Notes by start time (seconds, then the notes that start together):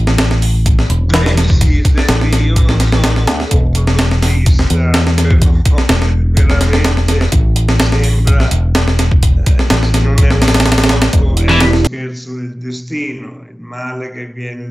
Already playing: A1
0.07 snare
0.18 snare, closed hi-hat
0.31 snare
0.42 open hi-hat
0.66 kick, closed hi-hat
0.79 snare
0.89 E1, closed hi-hat
1.14 snare, closed hi-hat
1.26 snare
1.37 snare, closed hi-hat
1.50 kick
1.61 kick, closed hi-hat
1.85 kick, closed hi-hat
1.97 muted fingered electric bass stroke, snare
2.08 A1, snare, closed hi-hat
2.21 snare
2.33 snare, closed hi-hat
2.56 kick, closed hi-hat
2.69 snare
2.80 snare, closed hi-hat
2.92 snare
3.04 snare, closed hi-hat
3.16 snare
3.27 D2, snare, closed hi-hat
3.40 snare
3.51 E1, kick, closed hi-hat
3.75 closed hi-hat
3.87 snare
3.99 snare, closed hi-hat
4.11 snare
4.22 snare, open hi-hat
4.46 kick, closed hi-hat
4.59 snare
4.70 E2, closed hi-hat
4.94 snare, closed hi-hat
5.07 snare
5.18 snare, closed hi-hat
5.30 kick
5.42 kick, closed hi-hat
5.65 kick, closed hi-hat
5.78 muted fingered electric bass stroke, snare
5.89 E1, snare, closed hi-hat
6.02 snare
6.37 kick, closed hi-hat
6.50 snare
6.61 snare, closed hi-hat
6.73 snare
6.85 snare, closed hi-hat
6.97 snare
7.08 snare, closed hi-hat
7.21 snare
7.32 A1, kick, closed hi-hat
7.56 closed hi-hat
7.69 snare
7.80 snare, closed hi-hat
7.92 snare
8.03 open hi-hat
8.27 kick, closed hi-hat
8.40 snare
8.51 E1, closed hi-hat
8.75 snare, closed hi-hat
8.88 snare
8.99 snare, closed hi-hat
9.11 kick
9.23 kick, closed hi-hat
9.46 kick, closed hi-hat
9.59 muted fingered electric bass stroke, snare
9.70 A1, snare, closed hi-hat
9.83 snare
9.94 snare, closed hi-hat
10.18 kick, closed hi-hat
10.30 snare
10.42 snare, closed hi-hat
10.48 snare, closed hi-hat
10.54 snare, closed hi-hat
10.60 snare, closed hi-hat
10.66 snare, closed hi-hat
10.72 snare, closed hi-hat
10.78 snare, closed hi-hat
10.84 snare, closed hi-hat
10.89 snare, closed hi-hat
11.02 snare, closed hi-hat
11.13 E1 E4 G4 D5, kick, closed hi-hat
11.37 closed hi-hat
11.49 E3, snare
11.60 snare, closed hi-hat
11.73 snare